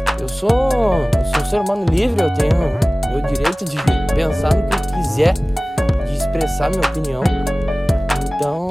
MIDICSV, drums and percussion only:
0, 0, Header, 1, 2, 480
1, 0, Start_track
1, 0, Key_signature, 3, "minor"
1, 0, Tempo, 422535
1, 562, Time_signature, 4, 2, 24, 8
1, 9770, End_track
2, 0, Start_track
2, 0, Title_t, "Drums"
2, 81, Note_on_c, 9, 42, 71
2, 83, Note_on_c, 9, 39, 115
2, 195, Note_off_c, 9, 42, 0
2, 196, Note_off_c, 9, 39, 0
2, 209, Note_on_c, 9, 42, 41
2, 322, Note_off_c, 9, 42, 0
2, 323, Note_on_c, 9, 42, 89
2, 436, Note_off_c, 9, 42, 0
2, 561, Note_on_c, 9, 42, 76
2, 562, Note_on_c, 9, 36, 114
2, 675, Note_off_c, 9, 36, 0
2, 675, Note_off_c, 9, 42, 0
2, 801, Note_on_c, 9, 42, 79
2, 915, Note_off_c, 9, 42, 0
2, 1282, Note_on_c, 9, 36, 101
2, 1283, Note_on_c, 9, 42, 81
2, 1396, Note_off_c, 9, 36, 0
2, 1397, Note_off_c, 9, 42, 0
2, 1522, Note_on_c, 9, 42, 86
2, 1523, Note_on_c, 9, 39, 106
2, 1586, Note_off_c, 9, 42, 0
2, 1586, Note_on_c, 9, 42, 74
2, 1636, Note_off_c, 9, 39, 0
2, 1650, Note_off_c, 9, 42, 0
2, 1650, Note_on_c, 9, 42, 62
2, 1707, Note_off_c, 9, 42, 0
2, 1707, Note_on_c, 9, 42, 49
2, 1820, Note_off_c, 9, 42, 0
2, 1890, Note_on_c, 9, 42, 75
2, 2004, Note_off_c, 9, 42, 0
2, 2131, Note_on_c, 9, 36, 82
2, 2243, Note_on_c, 9, 42, 88
2, 2245, Note_off_c, 9, 36, 0
2, 2357, Note_off_c, 9, 42, 0
2, 2483, Note_on_c, 9, 42, 77
2, 2596, Note_off_c, 9, 42, 0
2, 2723, Note_on_c, 9, 42, 81
2, 2836, Note_off_c, 9, 42, 0
2, 2850, Note_on_c, 9, 36, 99
2, 2963, Note_off_c, 9, 36, 0
2, 3203, Note_on_c, 9, 36, 102
2, 3204, Note_on_c, 9, 42, 77
2, 3316, Note_off_c, 9, 36, 0
2, 3317, Note_off_c, 9, 42, 0
2, 3441, Note_on_c, 9, 42, 84
2, 3554, Note_off_c, 9, 42, 0
2, 3809, Note_on_c, 9, 42, 74
2, 3922, Note_off_c, 9, 42, 0
2, 3922, Note_on_c, 9, 42, 59
2, 3923, Note_on_c, 9, 39, 112
2, 4003, Note_off_c, 9, 42, 0
2, 4003, Note_on_c, 9, 42, 59
2, 4037, Note_off_c, 9, 39, 0
2, 4082, Note_off_c, 9, 42, 0
2, 4082, Note_on_c, 9, 42, 55
2, 4163, Note_off_c, 9, 42, 0
2, 4163, Note_on_c, 9, 42, 87
2, 4277, Note_off_c, 9, 42, 0
2, 4290, Note_on_c, 9, 39, 64
2, 4402, Note_on_c, 9, 42, 76
2, 4403, Note_off_c, 9, 39, 0
2, 4403, Note_on_c, 9, 36, 113
2, 4515, Note_off_c, 9, 42, 0
2, 4516, Note_off_c, 9, 36, 0
2, 4643, Note_on_c, 9, 42, 77
2, 4756, Note_off_c, 9, 42, 0
2, 5123, Note_on_c, 9, 36, 106
2, 5124, Note_on_c, 9, 42, 77
2, 5237, Note_off_c, 9, 36, 0
2, 5237, Note_off_c, 9, 42, 0
2, 5363, Note_on_c, 9, 39, 109
2, 5363, Note_on_c, 9, 42, 87
2, 5427, Note_off_c, 9, 42, 0
2, 5427, Note_on_c, 9, 42, 73
2, 5477, Note_off_c, 9, 39, 0
2, 5491, Note_off_c, 9, 42, 0
2, 5491, Note_on_c, 9, 42, 64
2, 5548, Note_off_c, 9, 42, 0
2, 5548, Note_on_c, 9, 42, 51
2, 5661, Note_off_c, 9, 42, 0
2, 5731, Note_on_c, 9, 42, 72
2, 5844, Note_off_c, 9, 42, 0
2, 5972, Note_on_c, 9, 36, 89
2, 6084, Note_on_c, 9, 42, 86
2, 6085, Note_off_c, 9, 36, 0
2, 6198, Note_off_c, 9, 42, 0
2, 6323, Note_on_c, 9, 42, 75
2, 6437, Note_off_c, 9, 42, 0
2, 6564, Note_on_c, 9, 42, 81
2, 6678, Note_off_c, 9, 42, 0
2, 6690, Note_on_c, 9, 36, 99
2, 6804, Note_off_c, 9, 36, 0
2, 7044, Note_on_c, 9, 42, 80
2, 7158, Note_off_c, 9, 42, 0
2, 7281, Note_on_c, 9, 42, 80
2, 7394, Note_off_c, 9, 42, 0
2, 7649, Note_on_c, 9, 42, 72
2, 7762, Note_off_c, 9, 42, 0
2, 7762, Note_on_c, 9, 42, 70
2, 7763, Note_on_c, 9, 39, 112
2, 7875, Note_off_c, 9, 42, 0
2, 7876, Note_off_c, 9, 39, 0
2, 7890, Note_on_c, 9, 42, 39
2, 8003, Note_off_c, 9, 42, 0
2, 8004, Note_on_c, 9, 42, 87
2, 8117, Note_off_c, 9, 42, 0
2, 8242, Note_on_c, 9, 36, 116
2, 8242, Note_on_c, 9, 42, 77
2, 8356, Note_off_c, 9, 36, 0
2, 8356, Note_off_c, 9, 42, 0
2, 8483, Note_on_c, 9, 42, 78
2, 8597, Note_off_c, 9, 42, 0
2, 8962, Note_on_c, 9, 36, 104
2, 8963, Note_on_c, 9, 42, 80
2, 9076, Note_off_c, 9, 36, 0
2, 9076, Note_off_c, 9, 42, 0
2, 9202, Note_on_c, 9, 39, 105
2, 9202, Note_on_c, 9, 42, 84
2, 9266, Note_off_c, 9, 42, 0
2, 9266, Note_on_c, 9, 42, 72
2, 9316, Note_off_c, 9, 39, 0
2, 9330, Note_off_c, 9, 42, 0
2, 9330, Note_on_c, 9, 42, 61
2, 9387, Note_off_c, 9, 42, 0
2, 9387, Note_on_c, 9, 42, 50
2, 9500, Note_off_c, 9, 42, 0
2, 9569, Note_on_c, 9, 42, 75
2, 9683, Note_off_c, 9, 42, 0
2, 9770, End_track
0, 0, End_of_file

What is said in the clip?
Eu sou, eu sou um ser humano livre, eu tenho meu direito de pensar no que eu quiser, de expressar minha opinião. Então.